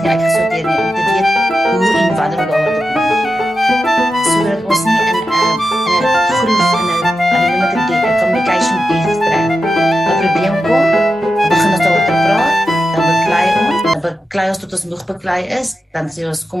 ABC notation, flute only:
X:1
M:4/4
L:1/8
Q:1/4=207
K:Am
V:1 name="Flute"
g e2 f g2 a2 | g2 g2 _b2 z2 | ^f ^d2 f ^g2 f2 | g2 a2 b2 z2 |
c' a2 b c'2 d'2 | c' a2 b c'2 d'2 | a f2 g2 a f e- | e g a2 ^g2 g a- |
a f g2 a2 g2 | d e4- e ^g a- | a f2 g2 a2 b- | b a2 ^g3 b c' |]